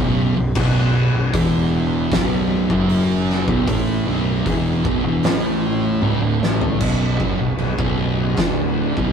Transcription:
0.00 0.33 B0 loud
0.00 0.35 B1 loud
0.00 0.35 B2 loud
0.36 0.54 B0 medium
0.36 0.55 B1 medium
0.55 1.10 B0 loud
0.55 1.13 B1 medium
0.55 1.13 B2 loud
0.55 kick loud
0.55 crash loud
1.13 1.31 B0 medium
1.13 1.33 B1 medium
1.33 2.08 E1 loud
1.33 2.10 E2 loud
1.33 2.10 E3 loud
1.33 kick loud
1.33 open hi-hat medium
2.11 2.66 B0 medium
2.11 2.69 B1 loud
2.11 2.69 B2 loud
2.11 kick loud
2.11 snare loud
2.11 open hi-hat medium
2.70 3.44 F#1 loud
2.70 3.47 F#2 medium
2.70 3.47 F#3 medium
2.70 kick loud
2.89 open hi-hat medium
3.30 snare soft
3.48 3.66 B0 medium
3.48 3.66 B1 medium
3.48 3.67 B2 medium
3.48 kick loud
3.67 4.04 A1 medium
3.67 4.06 A2 medium
3.67 4.06 A3 loud
3.67 kick loud
3.67 open hi-hat medium
4.06 4.42 B0 medium
4.06 4.45 B1 loud
4.06 4.45 B2 loud
4.46 4.82 E1 loud
4.46 4.84 E2 loud
4.46 4.84 E3 loud
4.46 kick loud
4.46 open hi-hat medium
4.85 5.03 B0 medium
4.85 5.04 B1 medium
4.85 5.04 B2 medium
4.85 kick loud
5.04 5.22 E1 loud
5.04 5.24 E2 medium
5.04 5.24 E3 loud
5.23 5.98 A1 medium
5.23 6.02 A2 loud
5.23 6.02 A3 loud
5.23 snare loud
5.23 open hi-hat medium
6.02 6.20 C#1 medium
6.02 6.21 C#2 loud
6.02 6.22 C#3 loud
6.02 high tom medium
6.21 6.39 D1 medium
6.21 6.41 D2 medium
6.21 6.41 D3 loud
6.40 6.77 A1 medium
6.40 6.81 A2 loud
6.40 6.81 A3 medium
6.40 snare medium
6.61 floor tom loud
6.81 7.17 B0 medium
6.81 7.19 B1 medium
6.81 7.19 B2 loud
6.81 kick loud
6.81 crash loud
6.81 crash medium
7.20 7.38 F#1 medium
7.20 7.39 F#2 loud
7.20 7.39 F#3 medium
7.20 kick loud
7.38 7.56 B0 medium
7.38 7.58 B1 medium
7.57 7.76 B0 medium
7.57 7.78 B1 medium
7.57 crash medium
7.78 8.33 B0 medium
7.78 8.37 B1 medium
7.78 8.37 B2 medium
7.78 kick loud
8.37 8.92 D1 medium
8.37 8.96 D2 medium
8.37 8.96 D3 loud
8.37 kick loud
8.37 snare loud
8.37 crash medium
8.97 9.12 B0 medium
8.97 9.12 B1 medium
8.97 9.12 B2 medium
8.97 kick medium

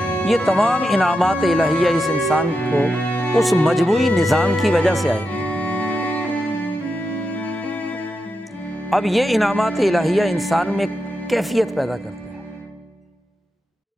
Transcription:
0.00 0.21 E2 loud
0.00 1.02 A2 loud
0.00 0.41 F#4 loud
0.00 1.19 C#5 loud
0.19 0.43 A2 medium
0.39 0.63 C#3 medium
0.39 0.82 E4 loud
0.62 0.84 E3 medium
0.81 1.04 C#3 medium
0.81 1.22 A3 loud
1.02 1.25 A2 medium
1.21 2.27 E2 loud
1.21 1.45 E2 medium
1.21 1.64 C#4 loud
1.21 2.46 C#5 loud
1.44 1.66 A2 loud
1.62 1.88 C#3 loud
1.62 2.05 E4 loud
1.86 2.08 E3 medium
2.04 2.28 C#3 medium
2.04 2.49 G4 loud
2.27 2.48 A2 medium
2.48 3.66 B2 loud
2.48 2.72 D3 medium
2.48 2.96 D4 loud
2.48 3.89 F#4 loud
2.71 2.96 F#3 medium
2.94 3.20 B3 medium
2.94 3.89 F#4 loud
3.19 3.44 D4 loud
3.42 3.68 B3 medium
3.66 3.90 F#3 medium
3.89 5.06 G2 loud
3.89 4.15 E3 medium
3.89 5.27 E4 loud
3.89 4.82 B4 loud
4.13 4.37 G3 medium
4.36 4.61 B3 loud
4.59 4.84 D4 medium
4.81 5.06 B3 medium
4.81 5.28 G4 loud
5.05 5.29 G3 medium
5.29 6.54 A2 loud
5.29 5.55 D3 medium
5.29 6.82 D4 loud
5.29 6.27 F#4 loud
5.54 5.80 F#3 medium
5.79 6.05 A3 medium
6.03 6.30 D4 medium
6.26 6.55 A3 medium
6.26 6.82 D4 loud
6.54 6.79 F#3 medium
6.80 8.25 A2 medium
6.80 7.10 E3 medium
6.80 7.65 C#4 loud
6.80 8.51 E4 loud
7.09 7.37 G3 medium
7.36 7.66 A3 medium
7.64 7.96 C#4 medium
7.95 8.27 A3 medium
8.25 8.53 G3 medium
8.51 12.56 D2 medium
8.51 12.56 F#3 medium
8.51 12.55 D4 loud

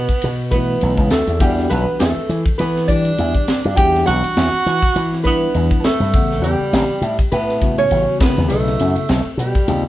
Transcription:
0.00 0.48 B3 medium
0.00 0.50 B4 medium
0.08 muted slap bass stroke soft
0.08 kick medium
0.08 ride medium
0.22 0.74 B2 medium
0.22 ride medium
0.51 1.08 E3 medium
0.51 1.08 A3 medium
0.51 1.09 B3 medium
0.51 1.07 B3 medium
0.51 1.09 E4 medium
0.51 1.12 B4 medium
0.51 kick medium
0.51 hi-hat pedal medium
0.51 ride medium
0.81 0.96 B1 medium
0.81 ride medium
0.97 1.09 C#2 medium
0.97 kick medium
1.10 1.26 D2 medium
1.10 1.39 A3 medium
1.10 1.39 A4 medium
1.10 snare loud
1.10 hi-hat pedal medium
1.10 ride medium
1.27 1.39 E2 medium
1.27 ride medium
1.39 1.66 E2 medium
1.39 2.16 E3 medium
1.39 2.17 G3 medium
1.39 1.68 G3 medium
1.39 2.17 D4 medium
1.39 2.17 F#4 medium
1.39 1.71 G4 medium
1.39 kick loud
1.39 ride medium
1.58 snare soft
1.70 1.85 B1 medium
1.70 1.98 B3 medium
1.70 2.00 B4 loud
1.70 snare soft
1.70 hi-hat pedal medium
1.70 ride medium
1.99 2.15 E2 medium
1.99 2.43 A3 medium
1.99 2.60 A4 medium
1.99 snare loud
1.99 ride medium
2.17 muted slap bass stroke soft
2.29 2.43 E3 medium
2.29 hi-hat pedal medium
2.29 ride medium
2.45 muted slap bass stroke soft
2.45 kick medium
2.45 ride medium
2.58 3.11 E3 medium
2.58 2.87 B3 medium
2.58 2.87 B4 medium
2.58 ride medium
2.76 snare soft
2.87 3.44 E3 medium
2.87 3.45 G3 medium
2.87 3.45 D4 medium
2.87 3.74 D4 medium
2.87 3.45 G4 medium
2.87 3.73 D5 medium
2.87 kick medium
2.87 hi-hat pedal medium
2.87 ride soft
3.05 ride medium
3.18 3.33 E2 medium
3.18 ride medium
3.35 kick medium
3.48 muted slap bass stroke soft
3.48 snare loud
3.48 hi-hat pedal medium
3.48 ride medium
3.64 3.77 G2 medium
3.64 ride medium
3.76 4.03 E2 loud
3.76 4.53 E3 medium
3.76 4.53 G3 medium
3.76 4.54 D4 medium
3.76 4.54 F#4 medium
3.76 4.05 G4 medium
3.76 4.05 G5 medium
3.76 kick loud
3.76 ride medium
3.95 snare soft
4.06 4.21 B1 medium
4.06 5.21 F#4 loud
4.06 5.21 F#5 loud
4.06 snare soft
4.06 hi-hat pedal medium
4.06 ride medium
4.24 ride medium
4.37 4.51 E2 medium
4.37 snare loud
4.37 ride medium
4.53 muted slap bass stroke soft
4.66 4.80 E3 medium
4.66 hi-hat pedal medium
4.66 ride medium
4.82 muted slap bass stroke soft
4.82 kick medium
4.82 ride medium
4.96 5.47 E3 medium
4.96 ride medium
5.13 snare soft
5.24 5.82 E3 medium
5.24 5.82 G3 medium
5.24 5.81 B3 medium
5.24 5.82 D4 medium
5.24 5.83 E4 medium
5.24 5.79 B4 medium
5.24 kick medium
5.24 hi-hat pedal medium
5.24 ride soft
5.54 5.69 E2 medium
5.54 ride medium
5.71 kick medium
5.84 6.40 A3 medium
5.84 6.41 A4 medium
5.84 muted slap bass stroke soft
5.84 snare loud
5.84 hi-hat pedal medium
5.84 ride medium
6.00 6.14 G2 medium
6.00 snare soft
6.00 ride medium
6.13 6.39 A1 medium
6.13 6.90 C#3 medium
6.13 6.91 G3 medium
6.13 6.91 B3 medium
6.13 6.91 F#5 medium
6.13 kick loud
6.13 ride medium
6.31 snare soft
6.42 6.57 E2 medium
6.42 7.28 G3 medium
6.42 7.27 G4 medium
6.42 hi-hat pedal medium
6.42 ride medium
6.59 muted slap bass stroke soft
6.73 6.87 A1 medium
6.73 snare loud
6.73 ride medium
6.89 muted slap bass stroke soft
7.01 7.16 A2 medium
7.01 hi-hat pedal medium
7.01 ride medium
7.19 muted slap bass stroke soft
7.19 kick medium
7.19 ride medium
7.32 7.83 A2 medium
7.32 7.76 B3 medium
7.32 7.74 B4 medium
7.32 ride medium
7.49 snare soft
7.61 8.18 C#3 medium
7.61 8.18 G3 medium
7.61 8.18 B3 medium
7.61 8.19 F#4 medium
7.61 kick medium
7.61 hi-hat pedal medium
7.61 ride soft
7.78 8.18 C#4 medium
7.78 8.21 C#5 loud
7.78 ride medium
7.91 8.05 A1 medium
7.91 ride medium
8.20 9.15 C#3 medium
8.20 9.16 A3 medium
8.20 9.16 B3 medium
8.20 8.48 B3 medium
8.20 9.16 E4 medium
8.20 8.51 B4 medium
8.20 kick loud
8.20 snare loud
8.20 hi-hat pedal medium
8.20 ride medium
8.36 8.50 E2 medium
8.36 snare soft
8.36 ride medium
8.48 8.76 B1 medium
8.48 9.35 A3 medium
8.48 9.34 A4 medium
8.48 ride medium
8.66 snare soft
8.79 8.94 F#2 medium
8.79 snare soft
8.79 hi-hat pedal medium
8.79 ride medium
8.96 muted slap bass stroke soft
8.96 ride medium
9.09 9.23 B1 medium
9.09 snare loud
9.09 ride medium
9.37 9.52 B2 medium
9.37 9.88 G3 medium
9.37 9.88 G4 medium
9.37 hi-hat pedal medium
9.37 ride soft
9.55 kick medium
9.55 ride medium
9.68 9.88 D#2 medium
9.68 9.88 C#3 medium
9.68 9.88 G3 medium
9.68 9.88 C4 medium
9.68 9.88 F4 medium
9.68 ride medium

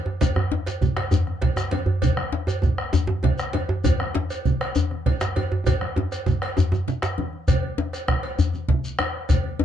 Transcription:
0.06 djembe slap soft
0.06 djembe tone medium
0.06 high conga soft
0.21 bombo low medium
0.21 cowbell medium
0.21 djembe slap medium
0.21 low conga medium
0.21 djembe bass medium
0.21 shekere medium
0.36 bombo rim medium
0.36 high conga medium
0.36 djembe bass medium
0.52 djembe slap medium
0.52 djembe tone medium
0.52 high conga soft
0.66 cowbell soft
0.66 djembe slap soft
0.66 djembe slap medium
0.66 shekere soft
0.81 bombo low medium
0.81 djembe tone medium
0.81 high conga medium
0.81 low conga medium
0.81 shekere soft
0.97 bombo rim medium
0.97 cowbell soft
0.97 djembe slap medium
1.11 bombo rim soft
1.11 djembe tone medium
1.11 djembe bass medium
1.11 shekere medium
1.27 bombo rim soft
1.27 high conga medium
1.42 bombo low loud
1.42 cowbell soft
1.42 djembe slap medium
1.42 low conga medium
1.56 bombo rim medium
1.56 djembe tone medium
1.56 shekere soft
1.71 cowbell medium
1.71 djembe slap medium
1.71 djembe tone medium
1.71 high conga medium
1.86 djembe bass medium
2.02 bombo low loud
2.02 cowbell medium
2.02 low conga medium
2.02 djembe bass medium
2.02 shekere medium
2.17 bombo rim medium
2.17 high conga medium
2.32 djembe slap medium
2.32 djembe tone medium
2.47 cowbell soft
2.47 djembe slap soft
2.47 djembe tone loud
2.47 shekere soft
2.62 bombo low medium
2.62 djembe tone medium
2.62 low conga medium
2.62 shekere soft
2.78 bombo rim medium
2.93 bombo rim soft
2.93 djembe slap medium
2.93 djembe tone medium
2.93 djembe bass medium
2.93 shekere medium
3.07 bombo rim soft
3.07 djembe tone loud
3.07 high conga medium
3.23 bombo low loud
3.23 cowbell soft
3.23 djembe slap medium
3.23 djembe tone medium
3.23 low conga medium
3.38 bombo rim medium
3.38 shekere soft
3.53 cowbell soft
3.53 djembe slap medium
3.53 high conga medium
3.53 djembe tone medium
3.69 djembe tone loud
3.84 bombo low loud
3.84 cowbell medium
3.84 djembe tone medium
3.84 djembe bass medium
3.84 low conga medium
3.84 shekere medium
4.00 bombo rim medium
4.00 high conga medium
4.15 djembe slap medium
4.15 djembe tone medium
4.15 high conga soft
4.30 cowbell soft
4.30 djembe slap soft
4.30 shekere soft
4.45 bombo low medium
4.45 high conga medium
4.45 low conga medium
4.45 shekere soft
4.61 bombo rim medium
4.61 cowbell soft
4.75 bombo rim soft
4.75 djembe tone medium
4.75 djembe bass medium
4.75 shekere medium
4.91 bombo rim soft
4.91 high conga medium
5.06 bombo low medium
5.06 cowbell soft
5.06 djembe slap medium
5.06 low conga medium
5.21 bombo rim medium
5.21 djembe slap loud
5.21 shekere soft
5.36 cowbell medium
5.36 high conga medium
5.36 djembe tone medium
5.52 djembe tone medium
5.66 bombo rim soft
5.66 bombo low medium
5.66 cowbell medium
5.66 djembe slap soft
5.66 djembe tone loud
5.66 low conga medium
5.66 djembe bass medium
5.66 shekere medium
5.81 bombo rim medium
5.81 high conga medium
5.96 bombo rim soft
5.96 djembe slap medium
5.96 djembe tone loud
5.96 djembe tone medium
6.12 bombo rim soft
6.12 cowbell soft
6.12 shekere soft
6.26 bombo rim soft
6.26 bombo low medium
6.26 djembe tone loud
6.26 high conga medium
6.26 low conga medium
6.26 shekere soft
6.42 bombo rim medium
6.42 cowbell soft
6.57 bombo rim soft
6.57 djembe tone loud
6.57 djembe tone medium
6.57 djembe bass medium
6.57 shekere medium
6.72 bombo rim soft
6.72 djembe tone loud
6.72 high conga medium
6.72 shekere soft
6.88 djembe slap medium
6.88 low conga medium
6.88 shekere soft
7.02 bombo rim medium
7.02 djembe slap loud
7.02 shekere soft
7.18 bombo rim soft
7.18 djembe tone medium
7.18 high conga medium
7.33 djembe slap soft
7.48 bombo low medium
7.48 cowbell medium
7.48 djembe slap soft
7.48 djembe bass medium
7.48 low conga medium
7.48 shekere medium
7.63 high conga medium
7.78 bombo rim soft
7.78 djembe slap medium
7.78 djembe tone medium
7.78 high conga soft
7.93 bombo rim soft
7.93 cowbell soft
7.93 shekere soft
8.08 bombo rim medium
8.08 bombo low medium
8.08 high conga medium
8.08 low conga medium
8.23 cowbell soft
8.23 djembe slap soft
8.39 bombo rim soft
8.39 djembe slap soft
8.39 djembe tone medium
8.39 djembe bass medium
8.39 shekere medium
8.54 djembe slap soft
8.54 high conga medium
8.54 shekere soft
8.68 bombo low loud
8.68 djembe slap medium
8.68 low conga medium
8.84 shekere soft
8.99 bombo rim loud
8.99 cowbell soft
8.99 high conga medium
8.99 djembe tone medium
9.29 bombo low medium
9.29 cowbell medium
9.29 djembe slap soft
9.29 low conga medium
9.29 djembe bass medium
9.29 shekere medium
9.44 high conga medium
9.59 bombo rim soft
9.59 djembe slap medium
9.59 djembe tone medium

